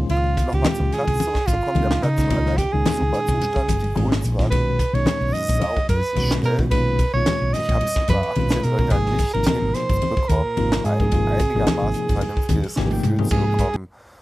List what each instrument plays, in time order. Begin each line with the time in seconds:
Already playing: tine electric piano A#2 D#3 G#3 C#4 F4
0.09 fingered electric bass C#2, soprano saxophone F4, ride, muted conga
0.37 kick, hi-hat pedal, ride, muted conga
0.52 fingered electric bass C#2, tine electric piano A#2 D#3 G#3 C#4 F4, soprano saxophone G4, ride
0.64 snare, ride, high conga
0.80 fingered electric bass C#2
0.92 soprano saxophone G#4, snare, hi-hat pedal, ride, muted conga
1.07 fingered electric bass C2, kick, ride
1.20 ride, muted conga, high conga
1.35 muted fingered electric bass stroke, kick, snare
1.47 fingered electric bass G#1, soprano saxophone F4, kick, hi-hat pedal, ride
1.74 fingered electric bass C#2, tine electric piano A#2 D#3 G#3 C#4 D#4, ride, high conga
1.91 snare
2.03 fingered electric bass C#3, soprano saxophone D#4, hi-hat pedal, ride
2.17 tine electric piano A#2 D#3 G#3 C#4 D#4, kick, snare
2.30 fingered electric bass C#2, tine electric piano A#2 D#3 G#3 C#4 F4, kick, ride, muted conga
2.46 snare
2.57 soprano saxophone G4, kick, hi-hat pedal, ride, muted conga
2.72 fingered electric bass C#2, tine electric piano A#2 D#3 G#3 C#4 D#4, soprano saxophone G#4
2.86 snare, ride, high conga
3.00 fingered electric bass C#2
3.13 hi-hat pedal, ride, muted conga
3.29 fingered electric bass C2, kick, ride
3.41 ride, muted conga, low conga
3.56 muted fingered electric bass stroke, kick
3.68 fingered electric bass G1, kick, hi-hat pedal, ride, high conga
3.84 ride
3.96 fingered electric bass G#1, tine electric piano A#2 D#3 G#3 C#4 G#4, ride, high conga
4.12 snare
4.24 fingered electric bass A#1, hi-hat pedal, ride
4.39 tine electric piano A#2 D#3 G#3 C#4 F4, kick, snare
4.51 fingered electric bass B1, tine electric piano A#2 D#3 G#3 C#4 F#4, soprano saxophone B4, kick, ride, muted conga
4.79 kick, hi-hat pedal, ride, muted conga
4.93 fingered electric bass B1, tine electric piano A#2 D#3 G#3 C#4 D#4, soprano saxophone C#5, ride
5.06 snare, ride, high conga
5.21 fingered electric bass B1
5.33 soprano saxophone D#5, hi-hat pedal, ride, muted conga
5.49 fingered electric bass A#1, kick, ride
5.61 ride, muted conga, high conga
5.76 muted fingered electric bass stroke, kick
5.89 fingered electric bass F#2, soprano saxophone B4, kick, hi-hat pedal, ride
6.03 muted fingered electric bass stroke
6.15 fingered electric bass B1, tine electric piano A#2 D#3 G#3 C#4 F#4, ride, high conga
6.31 snare
6.43 fingered electric bass B2, soprano saxophone A#4, hi-hat pedal, ride
6.59 tine electric piano A#2 D#3 G#3 C#4 F#4, kick
6.71 fingered electric bass B1, tine electric piano A#2 D#3 G#3 C#4 F4, soprano saxophone B4, kick, ride, muted conga
6.99 kick, hi-hat pedal, ride, muted conga
7.14 fingered electric bass B1, tine electric piano A#2 D#3 G#3 C#4 F4, soprano saxophone C#5
7.26 snare, ride, high conga
7.42 fingered electric bass B1
7.54 soprano saxophone D#5, snare, hi-hat pedal, ride, muted conga
7.69 fingered electric bass A#1, kick, ride
7.81 ride, muted conga, low conga
7.95 muted fingered electric bass stroke, kick, snare
8.08 fingered electric bass F#2, soprano saxophone B4, kick, hi-hat pedal, ride, high conga
8.23 muted fingered electric bass stroke, ride
8.35 fingered electric bass B1, tine electric piano A#2 D#3 G#3 C#4 F4, ride, high conga
8.50 snare
8.63 fingered electric bass B2, soprano saxophone A#4, hi-hat pedal, ride
8.79 tine electric piano A#2 D#3 G#3 C#4 F#4, kick
8.90 fingered electric bass G#1, tine electric piano C3 F3 A#3 D#4 G#4, soprano saxophone G#4, kick, ride, muted conga
9.06 snare
9.18 kick, hi-hat pedal, ride, muted conga
9.34 fingered electric bass G#1, tine electric piano C3 F3 A#3 D#4 A#4, soprano saxophone A#4, ride
9.46 snare, ride, high conga
9.62 fingered electric bass G#1
9.74 soprano saxophone C5, snare, hi-hat pedal, ride, muted conga
9.89 fingered electric bass G1, kick, ride
10.02 ride, muted conga, high conga
10.17 muted fingered electric bass stroke, kick
10.28 fingered electric bass D#2, soprano saxophone A#4, kick, hi-hat pedal, ride
10.57 fingered electric bass G#1, tine electric piano C3 F3 A#3 D#4 F4, ride, high conga
10.72 snare
10.85 fingered electric bass G#2, soprano saxophone G#4, hi-hat pedal, ride
11.00 tine electric piano C3 F3 A#3 D#4 G#4, kick
11.12 fingered electric bass G#1, tine electric piano C3 F3 A#3 D#4 F4, kick, ride, muted conga
11.39 kick, hi-hat pedal, ride
11.55 fingered electric bass G#1, tine electric piano C3 F3 A#3 D#4 G#4
11.67 snare, ride, high conga
11.82 fingered electric bass G#1
11.94 hi-hat pedal, ride, muted conga
12.09 fingered electric bass G1, kick, ride
12.21 ride, muted conga, low conga
12.37 muted fingered electric bass stroke, kick
12.49 fingered electric bass D#2, kick, hi-hat pedal, ride, high conga, low conga
12.64 ride
12.76 fingered electric bass G#1, tine electric piano C3 F3 A#3 D#4 G4 G#5, snare, high conga
12.91 tine electric piano G5, high tom
13.03 fingered electric bass G#2, hi-hat pedal, mid tom
13.19 tine electric piano C3 F3 A#3 D#4 G#4, floor tom
13.31 fingered electric bass G#2, tine electric piano C3 F3 A#3 D#4 G#4, soprano saxophone G#4, kick, crash
13.58 kick, hi-hat pedal, ride